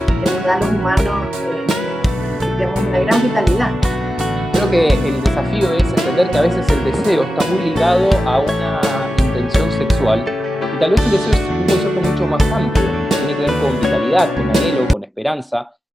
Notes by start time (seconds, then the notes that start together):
Already playing: B2 E3 C#4 E4 F#4 A#4
0.08 A#1 A#4, kick
0.25 C#4 E4 F#4 C#5, snare, closed hi-hat, tambourine
0.45 E4
0.61 A#1 C#4 E4 F#4 A#4 C#5, closed hi-hat, tambourine
0.81 E4
0.96 C#2 C#4 E4 F#4 A#4, kick, closed hi-hat, tambourine
1.16 E4
1.32 C#4 E4 F#4 A#4, closed hi-hat, tambourine
1.52 A#4
1.68 C#4 E4 F#4 A#4 B4, snare, closed hi-hat, tambourine
1.87 E4
2.04 B1 B2 D3 A3 B3 D4 F#4 A4, kick, open hi-hat, tambourine
2.23 D4
2.40 B1 A3 A4, closed hi-hat
2.59 D4
2.76 B1 A3 B3 D4 F#4 A4, closed hi-hat, tambourine
2.94 F#4
3.11 A3 B3 D4 F#4 A4, snare, closed hi-hat, tambourine
3.30 D4
3.47 B1 B3 D4 F#4 A4, kick, closed hi-hat, tambourine
3.65 D4
3.82 B1 A3 B3 D4 F#4 B4, kick, closed hi-hat, tambourine
4.01 D4
4.18 A1 A3 B3 D4 F#4 A4, closed hi-hat, tambourine
4.37 F#4
4.53 B1 A3 B3 D4 F#4 B4, snare, closed hi-hat, tambourine
4.72 D4
4.89 C2 B3 D4 F#4 A4, kick, open hi-hat, tambourine
5.08 D4
5.25 B1 B2 E3 A#3 C#4 E4 F#4, kick, closed hi-hat
5.44 C#4
5.61 A#3 C#4 E4 F#4, closed hi-hat, tambourine
5.79 A#1 F#4, kick
5.96 A#3 C#4 E4 F#4, snare, closed hi-hat, tambourine
6.15 C#4
6.33 A#1 A#3 C#4 E4 F#4, closed hi-hat, tambourine
6.51 C#4
6.68 C#2 E3 A#3 C#4 E4 F#4 A#4, kick, closed hi-hat, tambourine
6.87 C#4
7.04 A#3 C#4 E4 F#4, closed hi-hat, tambourine
7.22 F#4
7.40 A#3 C#4 E4 F#4 B4, snare, closed hi-hat, tambourine
7.58 C#4
7.75 A#1 A#3 C#4 E4 F#4 A4, open hi-hat, tambourine
7.93 C#4
8.11 A1 A2 C#3 E3 A3 C#4 E4 G4, kick, closed hi-hat
8.30 C#4
8.47 A1 A3 C#4 E4 A4 C#5, closed hi-hat
8.66 G4
8.83 A3 C#4 E4 G4 C#5, snare, closed hi-hat, tambourine
9.01 C#4
9.18 A1 A3 C#4 E4 G4, kick, closed hi-hat, tambourine
9.37 C#4
9.54 A1 E3 A3 C#4 E4 A4 C#5, kick, closed hi-hat, tambourine
9.72 C#4
9.90 A1 A3 C#4 E4 G4, kick, closed hi-hat, tambourine
10.08 G4
10.25 A3 C#4 E4 G4 A4
10.44 C#4
10.61 A3 C#4 E4 G4
10.80 C#4
10.97 D2 D3 A3 D4 F#4 A4 D5, kick, crash
11.15 A3
11.32 A3 D4 F#4 A4 D5, kick, closed hi-hat
11.50 E2 D4
11.68 A3 D4 F#4 A4 D5, snare, closed hi-hat, tambourine
11.87 D4
12.03 D2 A3 D4 F#4 A4 D5, closed hi-hat, tambourine
12.22 D4
12.39 D2 A3 D4 F#4 A4 B4, kick, closed hi-hat, tambourine
12.58 A3
12.75 E2 A3 D4 F#4 A4 C#5, kick, closed hi-hat, tambourine
12.94 D4
13.11 A3 D4 F#4 A4 C#5, snare, closed hi-hat, tambourine
13.29 D4
13.47 D#2 A3 D4 F#4 A4 B4 D5, open hi-hat, tambourine
13.65 D4
13.82 D2 B2 F#3 B3 C#4 D4 F#4 B4 C#5, closed hi-hat, tambourine
14.01 F#3
14.18 C#4 D4 F#4 B4 C#5, closed hi-hat
14.37 C#2 C#4
14.54 C#4 D4 F#4 B4 C#5, snare, closed hi-hat, tambourine
14.73 C#4
14.89 D2 C#4 D4 F#4, kick